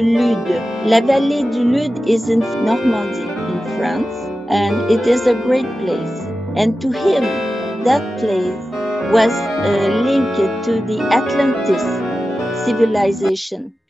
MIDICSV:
0, 0, Header, 1, 3, 480
1, 0, Start_track
1, 0, Tempo, 281822
1, 1867, Time_signature, 4, 2, 24, 8
1, 22637, End_track
2, 0, Start_track
2, 0, Title_t, "Saxophone section"
2, 0, Program_c, 0, 65
2, 258, Note_on_c, 0, 74, 94
2, 262, Note_on_c, 0, 60, 81
2, 262, Note_on_c, 0, 69, 79
2, 263, Note_on_c, 0, 67, 76
2, 695, Note_off_c, 0, 74, 0
2, 697, Note_off_c, 0, 60, 0
2, 697, Note_off_c, 0, 69, 0
2, 698, Note_off_c, 0, 67, 0
2, 761, Note_on_c, 0, 57, 80
2, 762, Note_on_c, 0, 64, 84
2, 765, Note_on_c, 0, 72, 94
2, 768, Note_on_c, 0, 67, 87
2, 1702, Note_off_c, 0, 57, 0
2, 1703, Note_off_c, 0, 64, 0
2, 1704, Note_off_c, 0, 72, 0
2, 1706, Note_off_c, 0, 67, 0
2, 1731, Note_on_c, 0, 67, 67
2, 1733, Note_on_c, 0, 60, 62
2, 1737, Note_on_c, 0, 57, 59
2, 1741, Note_on_c, 0, 52, 56
2, 1881, Note_off_c, 0, 67, 0
2, 1882, Note_off_c, 0, 60, 0
2, 1884, Note_off_c, 0, 57, 0
2, 1886, Note_off_c, 0, 52, 0
2, 1909, Note_on_c, 0, 62, 69
2, 1910, Note_on_c, 0, 51, 65
2, 1911, Note_on_c, 0, 58, 64
2, 1914, Note_on_c, 0, 67, 73
2, 2337, Note_off_c, 0, 51, 0
2, 2337, Note_off_c, 0, 62, 0
2, 2338, Note_off_c, 0, 58, 0
2, 2340, Note_off_c, 0, 67, 0
2, 2405, Note_on_c, 0, 69, 69
2, 2406, Note_on_c, 0, 62, 58
2, 2410, Note_on_c, 0, 55, 58
2, 2418, Note_on_c, 0, 63, 61
2, 2858, Note_off_c, 0, 62, 0
2, 2860, Note_off_c, 0, 55, 0
2, 3153, Note_off_c, 0, 69, 0
2, 3160, Note_off_c, 0, 63, 0
2, 4099, Note_on_c, 0, 67, 79
2, 4101, Note_on_c, 0, 65, 80
2, 4102, Note_on_c, 0, 58, 81
2, 4102, Note_on_c, 0, 74, 98
2, 4541, Note_off_c, 0, 67, 0
2, 4542, Note_off_c, 0, 65, 0
2, 4543, Note_off_c, 0, 58, 0
2, 4543, Note_off_c, 0, 74, 0
2, 4602, Note_on_c, 0, 72, 102
2, 4603, Note_on_c, 0, 67, 80
2, 4605, Note_on_c, 0, 65, 87
2, 4608, Note_on_c, 0, 58, 86
2, 5481, Note_off_c, 0, 67, 0
2, 5481, Note_off_c, 0, 72, 0
2, 5483, Note_off_c, 0, 65, 0
2, 5484, Note_off_c, 0, 58, 0
2, 5547, Note_on_c, 0, 67, 76
2, 5554, Note_on_c, 0, 62, 62
2, 5557, Note_on_c, 0, 58, 57
2, 5558, Note_on_c, 0, 53, 63
2, 5627, Note_off_c, 0, 67, 0
2, 5633, Note_off_c, 0, 62, 0
2, 5634, Note_off_c, 0, 58, 0
2, 5636, Note_off_c, 0, 53, 0
2, 5718, Note_on_c, 0, 63, 72
2, 5720, Note_on_c, 0, 60, 63
2, 5723, Note_on_c, 0, 55, 68
2, 5723, Note_on_c, 0, 69, 79
2, 6164, Note_off_c, 0, 63, 0
2, 6165, Note_off_c, 0, 60, 0
2, 6167, Note_off_c, 0, 55, 0
2, 6167, Note_off_c, 0, 69, 0
2, 6229, Note_on_c, 0, 72, 76
2, 6235, Note_on_c, 0, 57, 67
2, 6235, Note_on_c, 0, 67, 69
2, 6237, Note_on_c, 0, 63, 70
2, 6661, Note_off_c, 0, 72, 0
2, 6665, Note_off_c, 0, 57, 0
2, 6665, Note_off_c, 0, 63, 0
2, 6665, Note_off_c, 0, 67, 0
2, 6709, Note_on_c, 0, 66, 63
2, 6712, Note_on_c, 0, 60, 59
2, 6712, Note_on_c, 0, 69, 61
2, 6716, Note_on_c, 0, 74, 73
2, 7469, Note_off_c, 0, 66, 0
2, 7470, Note_off_c, 0, 60, 0
2, 7470, Note_off_c, 0, 69, 0
2, 7472, Note_off_c, 0, 74, 0
2, 7951, Note_on_c, 0, 69, 78
2, 7958, Note_on_c, 0, 65, 81
2, 7958, Note_on_c, 0, 74, 89
2, 7962, Note_on_c, 0, 58, 72
2, 8389, Note_off_c, 0, 69, 0
2, 8393, Note_off_c, 0, 65, 0
2, 8394, Note_off_c, 0, 74, 0
2, 8395, Note_off_c, 0, 58, 0
2, 8421, Note_on_c, 0, 72, 93
2, 8431, Note_on_c, 0, 58, 78
2, 8434, Note_on_c, 0, 65, 75
2, 8434, Note_on_c, 0, 69, 85
2, 9312, Note_off_c, 0, 72, 0
2, 9317, Note_off_c, 0, 58, 0
2, 9318, Note_off_c, 0, 65, 0
2, 9318, Note_off_c, 0, 69, 0
2, 9408, Note_on_c, 0, 67, 71
2, 9417, Note_on_c, 0, 62, 65
2, 9419, Note_on_c, 0, 53, 63
2, 9419, Note_on_c, 0, 58, 62
2, 9558, Note_off_c, 0, 62, 0
2, 9563, Note_off_c, 0, 58, 0
2, 9570, Note_off_c, 0, 67, 0
2, 9575, Note_on_c, 0, 52, 70
2, 9578, Note_on_c, 0, 62, 66
2, 9583, Note_off_c, 0, 53, 0
2, 9583, Note_on_c, 0, 58, 68
2, 9590, Note_on_c, 0, 67, 85
2, 10015, Note_off_c, 0, 52, 0
2, 10017, Note_off_c, 0, 62, 0
2, 10020, Note_off_c, 0, 58, 0
2, 10024, Note_off_c, 0, 67, 0
2, 10043, Note_on_c, 0, 69, 72
2, 10045, Note_on_c, 0, 55, 66
2, 10047, Note_on_c, 0, 62, 60
2, 10049, Note_on_c, 0, 64, 62
2, 10763, Note_off_c, 0, 69, 0
2, 10764, Note_off_c, 0, 55, 0
2, 10765, Note_off_c, 0, 62, 0
2, 10766, Note_off_c, 0, 64, 0
2, 11813, Note_on_c, 0, 67, 79
2, 11821, Note_on_c, 0, 69, 87
2, 11823, Note_on_c, 0, 74, 103
2, 11825, Note_on_c, 0, 60, 82
2, 12244, Note_off_c, 0, 67, 0
2, 12248, Note_off_c, 0, 69, 0
2, 12249, Note_off_c, 0, 74, 0
2, 12250, Note_off_c, 0, 60, 0
2, 12284, Note_on_c, 0, 57, 85
2, 12289, Note_on_c, 0, 72, 105
2, 12293, Note_on_c, 0, 64, 90
2, 12293, Note_on_c, 0, 67, 84
2, 13166, Note_off_c, 0, 57, 0
2, 13169, Note_off_c, 0, 72, 0
2, 13171, Note_off_c, 0, 64, 0
2, 13171, Note_off_c, 0, 67, 0
2, 13253, Note_on_c, 0, 57, 62
2, 13258, Note_on_c, 0, 60, 58
2, 13260, Note_on_c, 0, 52, 64
2, 13267, Note_on_c, 0, 67, 72
2, 13423, Note_off_c, 0, 57, 0
2, 13425, Note_off_c, 0, 60, 0
2, 13426, Note_off_c, 0, 52, 0
2, 13428, Note_on_c, 0, 70, 81
2, 13429, Note_off_c, 0, 67, 0
2, 13430, Note_on_c, 0, 56, 72
2, 13430, Note_on_c, 0, 63, 73
2, 13434, Note_on_c, 0, 66, 70
2, 13864, Note_off_c, 0, 70, 0
2, 13865, Note_off_c, 0, 56, 0
2, 13865, Note_off_c, 0, 63, 0
2, 13867, Note_off_c, 0, 66, 0
2, 13907, Note_on_c, 0, 56, 69
2, 13911, Note_on_c, 0, 66, 63
2, 13911, Note_on_c, 0, 72, 74
2, 13917, Note_on_c, 0, 63, 65
2, 14671, Note_off_c, 0, 56, 0
2, 14673, Note_off_c, 0, 66, 0
2, 14673, Note_off_c, 0, 72, 0
2, 14676, Note_off_c, 0, 63, 0
2, 14845, Note_on_c, 0, 60, 75
2, 14848, Note_on_c, 0, 68, 76
2, 14851, Note_on_c, 0, 66, 78
2, 14861, Note_on_c, 0, 75, 91
2, 15292, Note_off_c, 0, 60, 0
2, 15294, Note_off_c, 0, 68, 0
2, 15295, Note_off_c, 0, 66, 0
2, 15301, Note_off_c, 0, 75, 0
2, 15330, Note_on_c, 0, 65, 88
2, 15331, Note_on_c, 0, 73, 92
2, 15339, Note_on_c, 0, 68, 85
2, 15340, Note_on_c, 0, 58, 79
2, 15783, Note_off_c, 0, 68, 0
2, 15803, Note_on_c, 0, 68, 85
2, 15803, Note_on_c, 0, 77, 107
2, 15806, Note_on_c, 0, 61, 83
2, 15806, Note_on_c, 0, 70, 84
2, 15808, Note_off_c, 0, 65, 0
2, 15808, Note_off_c, 0, 73, 0
2, 15813, Note_off_c, 0, 58, 0
2, 16098, Note_off_c, 0, 77, 0
2, 16099, Note_off_c, 0, 68, 0
2, 16100, Note_off_c, 0, 61, 0
2, 16100, Note_off_c, 0, 70, 0
2, 16118, Note_on_c, 0, 61, 94
2, 16120, Note_on_c, 0, 75, 103
2, 16121, Note_on_c, 0, 68, 90
2, 16123, Note_on_c, 0, 70, 89
2, 16568, Note_off_c, 0, 68, 0
2, 16581, Note_on_c, 0, 65, 74
2, 16588, Note_off_c, 0, 61, 0
2, 16588, Note_on_c, 0, 58, 73
2, 16588, Note_on_c, 0, 68, 75
2, 16589, Note_off_c, 0, 75, 0
2, 16591, Note_off_c, 0, 70, 0
2, 16592, Note_on_c, 0, 73, 94
2, 16750, Note_off_c, 0, 68, 0
2, 16753, Note_off_c, 0, 58, 0
2, 16758, Note_off_c, 0, 73, 0
2, 16762, Note_off_c, 0, 65, 0
2, 16771, Note_on_c, 0, 68, 83
2, 16774, Note_on_c, 0, 58, 79
2, 16779, Note_on_c, 0, 73, 99
2, 16782, Note_on_c, 0, 65, 78
2, 17041, Note_off_c, 0, 68, 0
2, 17042, Note_off_c, 0, 58, 0
2, 17045, Note_off_c, 0, 73, 0
2, 17047, Note_off_c, 0, 65, 0
2, 17064, Note_on_c, 0, 61, 81
2, 17065, Note_on_c, 0, 64, 78
2, 17069, Note_on_c, 0, 69, 91
2, 17072, Note_on_c, 0, 54, 82
2, 18136, Note_off_c, 0, 64, 0
2, 18428, Note_off_c, 0, 61, 0
2, 18431, Note_off_c, 0, 69, 0
2, 18432, Note_off_c, 0, 54, 0
2, 18704, Note_on_c, 0, 61, 85
2, 18707, Note_on_c, 0, 75, 95
2, 18719, Note_on_c, 0, 69, 80
2, 18721, Note_on_c, 0, 66, 87
2, 19137, Note_off_c, 0, 61, 0
2, 19138, Note_off_c, 0, 75, 0
2, 19145, Note_off_c, 0, 69, 0
2, 19146, Note_off_c, 0, 66, 0
2, 19178, Note_on_c, 0, 73, 104
2, 19182, Note_on_c, 0, 59, 82
2, 19182, Note_on_c, 0, 68, 76
2, 19183, Note_on_c, 0, 66, 82
2, 19613, Note_off_c, 0, 73, 0
2, 19615, Note_off_c, 0, 59, 0
2, 19615, Note_off_c, 0, 66, 0
2, 19615, Note_off_c, 0, 68, 0
2, 19659, Note_on_c, 0, 71, 88
2, 19661, Note_on_c, 0, 68, 82
2, 19661, Note_on_c, 0, 76, 97
2, 19662, Note_on_c, 0, 61, 78
2, 19930, Note_off_c, 0, 68, 0
2, 19940, Note_off_c, 0, 71, 0
2, 19941, Note_off_c, 0, 61, 0
2, 19941, Note_off_c, 0, 76, 0
2, 19944, Note_on_c, 0, 75, 88
2, 19950, Note_on_c, 0, 68, 84
2, 19953, Note_on_c, 0, 59, 83
2, 19958, Note_on_c, 0, 64, 81
2, 20108, Note_off_c, 0, 75, 0
2, 20112, Note_off_c, 0, 68, 0
2, 20113, Note_off_c, 0, 59, 0
2, 20116, Note_off_c, 0, 64, 0
2, 20157, Note_on_c, 0, 66, 75
2, 20158, Note_on_c, 0, 59, 72
2, 20158, Note_on_c, 0, 68, 77
2, 20158, Note_on_c, 0, 73, 83
2, 20417, Note_off_c, 0, 66, 0
2, 20428, Note_off_c, 0, 59, 0
2, 20428, Note_off_c, 0, 68, 0
2, 20428, Note_off_c, 0, 73, 0
2, 20433, Note_on_c, 0, 56, 73
2, 20436, Note_on_c, 0, 70, 79
2, 20438, Note_on_c, 0, 66, 73
2, 20444, Note_on_c, 0, 61, 74
2, 20878, Note_off_c, 0, 61, 0
2, 20879, Note_off_c, 0, 56, 0
2, 20881, Note_off_c, 0, 66, 0
2, 20898, Note_off_c, 0, 70, 0
2, 20898, Note_on_c, 0, 61, 71
2, 20899, Note_on_c, 0, 56, 71
2, 20901, Note_on_c, 0, 66, 66
2, 20903, Note_on_c, 0, 71, 82
2, 21075, Note_off_c, 0, 61, 0
2, 21076, Note_off_c, 0, 56, 0
2, 21077, Note_off_c, 0, 66, 0
2, 21078, Note_off_c, 0, 71, 0
2, 21094, Note_on_c, 0, 59, 80
2, 21097, Note_on_c, 0, 74, 80
2, 21099, Note_on_c, 0, 69, 76
2, 21100, Note_on_c, 0, 66, 79
2, 21993, Note_off_c, 0, 59, 0
2, 21994, Note_off_c, 0, 74, 0
2, 21996, Note_off_c, 0, 66, 0
2, 21996, Note_off_c, 0, 69, 0
2, 22532, Note_on_c, 0, 68, 90
2, 22533, Note_on_c, 0, 62, 88
2, 22540, Note_on_c, 0, 76, 96
2, 22542, Note_on_c, 0, 71, 91
2, 22637, Note_off_c, 0, 62, 0
2, 22637, Note_off_c, 0, 68, 0
2, 22637, Note_off_c, 0, 71, 0
2, 22637, Note_off_c, 0, 76, 0
2, 22637, End_track
3, 0, Start_track
3, 0, Title_t, "Upright piano"
3, 0, Program_c, 1, 0
3, 0, Note_on_c, 1, 41, 51
3, 0, Note_on_c, 1, 57, 57
3, 359, Note_off_c, 1, 57, 0
3, 363, Note_off_c, 1, 41, 0
3, 423, Note_on_c, 1, 53, 40
3, 431, Note_on_c, 1, 55, 41
3, 438, Note_on_c, 1, 57, 40
3, 446, Note_on_c, 1, 64, 46
3, 736, Note_off_c, 1, 53, 0
3, 740, Note_off_c, 1, 55, 0
3, 743, Note_off_c, 1, 57, 0
3, 747, Note_off_c, 1, 64, 0
3, 908, Note_on_c, 1, 36, 56
3, 1319, Note_off_c, 1, 36, 0
3, 1390, Note_on_c, 1, 55, 43
3, 1394, Note_on_c, 1, 53, 44
3, 1398, Note_on_c, 1, 57, 39
3, 1410, Note_on_c, 1, 64, 52
3, 1701, Note_off_c, 1, 55, 0
3, 1703, Note_off_c, 1, 53, 0
3, 1705, Note_off_c, 1, 57, 0
3, 1711, Note_off_c, 1, 64, 0
3, 1879, Note_on_c, 1, 36, 57
3, 2286, Note_off_c, 1, 36, 0
3, 2350, Note_on_c, 1, 58, 42
3, 2355, Note_on_c, 1, 60, 38
3, 2356, Note_on_c, 1, 62, 39
3, 2372, Note_on_c, 1, 63, 43
3, 2663, Note_off_c, 1, 58, 0
3, 2665, Note_off_c, 1, 60, 0
3, 2666, Note_off_c, 1, 62, 0
3, 2674, Note_off_c, 1, 63, 0
3, 2825, Note_on_c, 1, 35, 63
3, 3240, Note_off_c, 1, 35, 0
3, 3297, Note_on_c, 1, 57, 50
3, 3307, Note_on_c, 1, 59, 43
3, 3308, Note_on_c, 1, 61, 43
3, 3310, Note_on_c, 1, 63, 51
3, 3618, Note_off_c, 1, 57, 0
3, 3623, Note_off_c, 1, 59, 0
3, 3623, Note_off_c, 1, 61, 0
3, 3624, Note_off_c, 1, 63, 0
3, 3786, Note_on_c, 1, 50, 55
3, 3789, Note_on_c, 1, 34, 54
3, 4202, Note_off_c, 1, 50, 0
3, 4203, Note_off_c, 1, 34, 0
3, 4278, Note_on_c, 1, 55, 41
3, 4294, Note_on_c, 1, 58, 42
3, 4299, Note_on_c, 1, 62, 48
3, 4589, Note_off_c, 1, 55, 0
3, 4597, Note_off_c, 1, 58, 0
3, 4600, Note_off_c, 1, 62, 0
3, 4780, Note_on_c, 1, 29, 59
3, 5181, Note_off_c, 1, 29, 0
3, 5263, Note_on_c, 1, 55, 45
3, 5266, Note_on_c, 1, 58, 43
3, 5272, Note_on_c, 1, 62, 51
3, 5563, Note_off_c, 1, 55, 0
3, 5564, Note_off_c, 1, 58, 0
3, 5567, Note_off_c, 1, 62, 0
3, 5731, Note_on_c, 1, 45, 52
3, 5733, Note_on_c, 1, 33, 58
3, 6137, Note_off_c, 1, 45, 0
3, 6138, Note_off_c, 1, 33, 0
3, 6206, Note_on_c, 1, 55, 46
3, 6213, Note_on_c, 1, 57, 39
3, 6217, Note_on_c, 1, 60, 48
3, 6515, Note_off_c, 1, 55, 0
3, 6518, Note_off_c, 1, 57, 0
3, 6520, Note_off_c, 1, 60, 0
3, 6700, Note_on_c, 1, 38, 53
3, 7102, Note_off_c, 1, 38, 0
3, 7166, Note_on_c, 1, 54, 46
3, 7168, Note_on_c, 1, 60, 38
3, 7177, Note_on_c, 1, 62, 48
3, 7475, Note_off_c, 1, 54, 0
3, 7476, Note_off_c, 1, 60, 0
3, 7481, Note_off_c, 1, 62, 0
3, 7654, Note_on_c, 1, 43, 60
3, 7662, Note_on_c, 1, 55, 56
3, 8059, Note_off_c, 1, 43, 0
3, 8064, Note_off_c, 1, 55, 0
3, 8118, Note_on_c, 1, 55, 44
3, 8124, Note_on_c, 1, 57, 35
3, 8127, Note_on_c, 1, 58, 36
3, 8134, Note_on_c, 1, 65, 48
3, 8432, Note_off_c, 1, 55, 0
3, 8435, Note_off_c, 1, 57, 0
3, 8436, Note_off_c, 1, 58, 0
3, 8440, Note_off_c, 1, 65, 0
3, 8593, Note_on_c, 1, 38, 55
3, 9008, Note_off_c, 1, 38, 0
3, 9071, Note_on_c, 1, 55, 45
3, 9074, Note_on_c, 1, 57, 43
3, 9087, Note_on_c, 1, 58, 38
3, 9091, Note_on_c, 1, 65, 52
3, 9389, Note_off_c, 1, 55, 0
3, 9391, Note_off_c, 1, 57, 0
3, 9397, Note_off_c, 1, 58, 0
3, 9399, Note_off_c, 1, 65, 0
3, 9576, Note_on_c, 1, 36, 58
3, 9981, Note_off_c, 1, 36, 0
3, 10052, Note_on_c, 1, 52, 44
3, 10056, Note_on_c, 1, 58, 41
3, 10059, Note_on_c, 1, 60, 40
3, 10064, Note_on_c, 1, 62, 44
3, 10360, Note_off_c, 1, 52, 0
3, 10362, Note_off_c, 1, 58, 0
3, 10363, Note_off_c, 1, 60, 0
3, 10366, Note_off_c, 1, 62, 0
3, 10544, Note_on_c, 1, 31, 63
3, 10946, Note_off_c, 1, 31, 0
3, 11022, Note_on_c, 1, 52, 47
3, 11026, Note_on_c, 1, 58, 42
3, 11030, Note_on_c, 1, 60, 43
3, 11032, Note_on_c, 1, 62, 51
3, 11326, Note_off_c, 1, 52, 0
3, 11327, Note_off_c, 1, 58, 0
3, 11330, Note_off_c, 1, 60, 0
3, 11331, Note_off_c, 1, 62, 0
3, 11522, Note_on_c, 1, 41, 56
3, 11916, Note_off_c, 1, 41, 0
3, 11986, Note_on_c, 1, 55, 42
3, 11987, Note_on_c, 1, 53, 46
3, 11992, Note_on_c, 1, 57, 41
3, 11996, Note_on_c, 1, 64, 46
3, 12288, Note_off_c, 1, 55, 0
3, 12289, Note_off_c, 1, 53, 0
3, 12291, Note_off_c, 1, 57, 0
3, 12293, Note_off_c, 1, 64, 0
3, 12459, Note_on_c, 1, 36, 56
3, 12865, Note_off_c, 1, 36, 0
3, 12937, Note_on_c, 1, 53, 46
3, 12954, Note_on_c, 1, 64, 50
3, 12955, Note_on_c, 1, 55, 43
3, 12955, Note_on_c, 1, 57, 42
3, 13244, Note_off_c, 1, 53, 0
3, 13253, Note_off_c, 1, 55, 0
3, 13253, Note_off_c, 1, 57, 0
3, 13253, Note_off_c, 1, 64, 0
3, 13421, Note_on_c, 1, 44, 54
3, 13826, Note_off_c, 1, 44, 0
3, 13891, Note_on_c, 1, 56, 45
3, 13895, Note_on_c, 1, 60, 38
3, 13898, Note_on_c, 1, 66, 51
3, 14201, Note_off_c, 1, 56, 0
3, 14203, Note_off_c, 1, 60, 0
3, 14205, Note_off_c, 1, 66, 0
3, 14382, Note_on_c, 1, 39, 54
3, 14787, Note_off_c, 1, 39, 0
3, 14859, Note_on_c, 1, 60, 43
3, 14861, Note_on_c, 1, 56, 43
3, 14870, Note_on_c, 1, 66, 46
3, 15165, Note_off_c, 1, 60, 0
3, 15167, Note_off_c, 1, 56, 0
3, 15171, Note_off_c, 1, 66, 0
3, 15339, Note_on_c, 1, 37, 60
3, 15339, Note_on_c, 1, 53, 60
3, 15744, Note_off_c, 1, 37, 0
3, 15745, Note_off_c, 1, 53, 0
3, 15822, Note_on_c, 1, 53, 47
3, 15832, Note_on_c, 1, 58, 40
3, 15838, Note_on_c, 1, 61, 52
3, 16126, Note_off_c, 1, 53, 0
3, 16132, Note_off_c, 1, 58, 0
3, 16134, Note_off_c, 1, 61, 0
3, 16308, Note_on_c, 1, 44, 64
3, 16311, Note_on_c, 1, 32, 65
3, 16708, Note_off_c, 1, 44, 0
3, 16710, Note_off_c, 1, 32, 0
3, 16778, Note_on_c, 1, 53, 51
3, 16785, Note_on_c, 1, 58, 45
3, 16793, Note_on_c, 1, 61, 57
3, 17083, Note_off_c, 1, 53, 0
3, 17087, Note_off_c, 1, 58, 0
3, 17091, Note_off_c, 1, 61, 0
3, 17258, Note_on_c, 1, 42, 66
3, 17662, Note_off_c, 1, 42, 0
3, 17730, Note_on_c, 1, 54, 45
3, 17733, Note_on_c, 1, 57, 46
3, 17738, Note_on_c, 1, 64, 53
3, 18037, Note_off_c, 1, 54, 0
3, 18039, Note_off_c, 1, 57, 0
3, 18042, Note_off_c, 1, 64, 0
3, 18226, Note_on_c, 1, 35, 59
3, 18624, Note_off_c, 1, 35, 0
3, 18679, Note_on_c, 1, 56, 54
3, 18683, Note_on_c, 1, 57, 45
3, 18690, Note_on_c, 1, 59, 50
3, 18696, Note_on_c, 1, 63, 58
3, 18698, Note_on_c, 1, 61, 47
3, 18990, Note_off_c, 1, 56, 0
3, 18992, Note_off_c, 1, 57, 0
3, 18996, Note_off_c, 1, 59, 0
3, 18999, Note_off_c, 1, 63, 0
3, 19000, Note_off_c, 1, 61, 0
3, 19154, Note_on_c, 1, 40, 58
3, 19566, Note_off_c, 1, 40, 0
3, 19621, Note_on_c, 1, 54, 45
3, 19630, Note_on_c, 1, 56, 47
3, 19639, Note_on_c, 1, 64, 52
3, 19640, Note_on_c, 1, 61, 42
3, 19939, Note_off_c, 1, 54, 0
3, 19944, Note_off_c, 1, 56, 0
3, 19948, Note_off_c, 1, 64, 0
3, 19949, Note_off_c, 1, 61, 0
3, 20121, Note_on_c, 1, 47, 64
3, 20122, Note_on_c, 1, 35, 66
3, 20527, Note_off_c, 1, 35, 0
3, 20527, Note_off_c, 1, 47, 0
3, 20592, Note_on_c, 1, 56, 43
3, 20596, Note_on_c, 1, 54, 51
3, 20597, Note_on_c, 1, 61, 49
3, 20601, Note_on_c, 1, 64, 52
3, 20902, Note_off_c, 1, 56, 0
3, 20904, Note_off_c, 1, 54, 0
3, 20905, Note_off_c, 1, 61, 0
3, 20907, Note_off_c, 1, 64, 0
3, 21071, Note_on_c, 1, 35, 62
3, 21479, Note_off_c, 1, 35, 0
3, 21549, Note_on_c, 1, 57, 45
3, 21557, Note_on_c, 1, 59, 44
3, 21558, Note_on_c, 1, 62, 56
3, 21859, Note_off_c, 1, 57, 0
3, 21863, Note_off_c, 1, 59, 0
3, 21863, Note_off_c, 1, 62, 0
3, 22035, Note_on_c, 1, 40, 64
3, 22439, Note_off_c, 1, 40, 0
3, 22522, Note_on_c, 1, 54, 50
3, 22523, Note_on_c, 1, 56, 46
3, 22526, Note_on_c, 1, 62, 48
3, 22534, Note_on_c, 1, 64, 55
3, 22637, Note_off_c, 1, 54, 0
3, 22637, Note_off_c, 1, 56, 0
3, 22637, Note_off_c, 1, 62, 0
3, 22637, Note_off_c, 1, 64, 0
3, 22637, End_track
0, 0, End_of_file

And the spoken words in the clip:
Lude. La Vallée du Lude is in Normandy in France and it is a great place. And to him, that place was uh, linked to the Atlantis civilization.